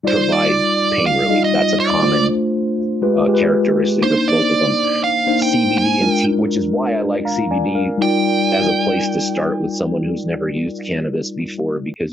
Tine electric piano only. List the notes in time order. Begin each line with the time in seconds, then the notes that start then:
0.03 G3 D#4 F4 D5
1.28 G3 D#4 F4 D#5
2.02 A3 D4 F4 C5
3.02 G#3 F4 G4 B4
3.27 G#3 F4 G4 G#4
3.34 B4
4.02 A#3 D4 D#4 C5
5.26 A#3 D4 D#4 C5
6.00 G#3 D4 F4 A#4
7.25 F5 A#5
7.51 D5 G#5
7.75 A#4 F5
7.97 G3 D#4 F4
8.02 D5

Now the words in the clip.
provide pain relief. That's a common uh, characteristic of both of them. CBD and T, which is why I like CBD as a place to start with someone who's never used cannabis before because